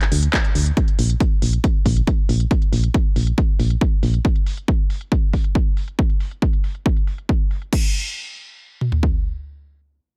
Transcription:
0.01 clap, closed hi-hat
0.12 fm bass D2, open hi-hat
0.23 closed hi-hat
0.33 kick, clap, closed hi-hat
0.44 closed hi-hat
0.55 fm bass D2, open hi-hat
0.66 closed hi-hat
0.77 kick, closed hi-hat
0.88 closed hi-hat
0.99 fm bass A#1, open hi-hat
1.10 closed hi-hat
1.20 kick, closed hi-hat
1.42 fm bass A#1, open hi-hat
1.53 closed hi-hat
1.64 kick, closed hi-hat
1.86 fm bass A#1, kick, open hi-hat
1.97 closed hi-hat
2.07 kick, closed hi-hat
2.29 fm bass A#1, open hi-hat
2.40 closed hi-hat
2.51 kick, closed hi-hat
2.62 closed hi-hat
2.72 fm bass A#1, open hi-hat
2.84 closed hi-hat
2.94 kick, closed hi-hat
3.16 fm bass A#1, open hi-hat
3.27 closed hi-hat
3.38 kick, closed hi-hat
3.59 fm bass A#1, open hi-hat
3.70 closed hi-hat
3.81 kick, closed hi-hat
4.03 fm bass A#1, open hi-hat
4.14 closed hi-hat
4.25 kick, closed hi-hat
4.36 closed hi-hat
4.46 open hi-hat
4.57 closed hi-hat
4.68 kick, closed hi-hat
4.90 open hi-hat
5.01 closed hi-hat
5.12 kick, closed hi-hat
5.33 kick, open hi-hat
5.44 closed hi-hat
5.55 kick, closed hi-hat
5.77 open hi-hat
5.88 closed hi-hat
5.99 kick, closed hi-hat
6.10 closed hi-hat
6.20 open hi-hat
6.31 closed hi-hat
6.42 kick, closed hi-hat
6.53 closed hi-hat
6.64 open hi-hat
6.75 closed hi-hat
6.86 kick
6.97 closed hi-hat
7.07 open hi-hat
7.18 closed hi-hat
7.29 kick
7.51 open hi-hat
7.62 closed hi-hat
7.73 kick, crash
8.81 mid tom
8.92 floor tom
9.03 kick

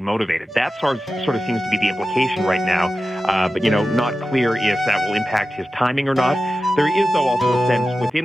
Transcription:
0.48 dizi D5
0.62 dizi E5
0.94 dizi D5
1.07 guzheng F#3
1.12 dizi F#5
1.17 dizi E5
1.23 dizi F#5
2.04 dizi A5
2.36 guzheng F#3, dizi F#5
2.98 dizi E5
3.58 dizi D5
3.65 guzheng D3
4.22 dizi F#5
6.16 guzheng F#3, dizi F#5
6.34 dizi A5
6.62 dizi B5
6.77 dizi A5
7.40 guzheng B2, dizi B5
7.54 dizi A5
7.86 dizi F#5
8.01 dizi A5

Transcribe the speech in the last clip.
motivated. That sort of, sort of seems to be the implication right now, uh, but, you know, not clear if that will impact his timing or not. There is, though, also a sense within